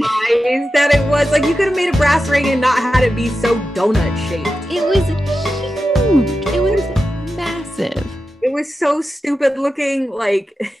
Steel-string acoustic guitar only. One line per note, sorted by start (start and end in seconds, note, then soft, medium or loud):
0.92 1.43 A2 soft
0.92 1.43 E3 medium
0.92 1.41 A3 medium
0.92 1.42 C#4 medium
0.92 1.43 E4 medium
0.92 1.44 A4 medium
1.42 1.92 A3 medium
1.42 1.93 C#4 medium
1.42 1.93 E4 medium
1.42 1.94 A4 medium
1.92 2.44 A2 medium
1.92 2.44 E3 medium
1.92 2.42 A3 medium
1.92 2.43 C#4 medium
1.92 2.44 E4 medium
1.92 2.45 A4 medium
2.43 2.75 A3 medium
2.43 2.75 C#4 medium
2.43 2.74 E4 medium
2.43 2.72 A4 medium
2.74 2.94 A3 soft
2.74 2.94 C#4 soft
2.74 2.94 E4 soft
2.74 2.94 A4 soft
2.93 3.44 A2 medium
2.93 3.45 E3 medium
2.93 3.42 A3 medium
2.93 3.44 C#4 medium
2.93 3.45 E4 medium
2.93 3.45 A4 medium
3.44 3.94 A3 medium
3.44 3.94 C#4 medium
3.44 3.95 E4 medium
3.44 3.95 A4 medium
3.94 4.45 A2 medium
3.94 4.45 E3 medium
3.94 4.43 A3 medium
3.94 4.45 C#4 medium
3.94 4.46 E4 medium
3.94 4.46 A4 medium
4.45 4.76 A3 medium
4.45 4.77 C#4 medium
4.45 4.75 E4 medium
4.45 4.74 A4 medium
4.75 4.95 A3 soft
4.75 4.96 C#4 soft
4.75 4.96 E4 soft
4.75 4.95 A4 soft
4.95 5.43 G3 medium
4.95 5.44 D4 medium
4.95 5.45 G4 medium
4.95 5.46 B4 medium
5.44 5.76 G3 medium
5.44 5.77 D4 medium
5.44 5.77 G4 medium
5.44 5.75 B4 medium
5.76 5.95 D4 soft
5.76 5.95 G4 soft
5.76 5.95 B4 soft
5.95 6.43 G3 medium
5.95 6.44 D4 medium
5.95 6.45 G4 medium
5.95 6.46 B4 medium
6.45 6.95 G3 soft
6.45 6.96 D4 medium
6.45 6.97 G4 medium
6.45 6.97 B4 medium
6.95 7.46 A2 soft
6.95 7.46 E3 medium
6.95 7.44 A3 medium
6.95 7.45 C#4 medium
6.95 7.46 E4 medium
6.95 7.47 C#5 medium
7.45 7.95 A3 medium
7.45 7.96 C#4 medium
7.45 7.96 E4 medium
7.45 7.97 C#5 medium
7.96 8.46 A2 medium
7.96 8.47 E3 medium
7.96 8.45 A3 medium
7.96 8.46 C#4 medium
7.96 8.47 E4 medium
7.96 8.47 C#5 medium
8.46 8.77 A3 medium
8.46 8.78 C#4 medium
8.46 8.77 E4 medium
8.46 8.75 C#5 medium
8.77 8.98 A3 soft
8.77 8.98 C#4 soft
8.77 8.97 E4 soft
8.77 8.96 C#5 soft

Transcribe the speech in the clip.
that it was? Like you could have made a brass ring and not had it be so donut shaped. It was huge. It was massive. It was so stupid looking. Like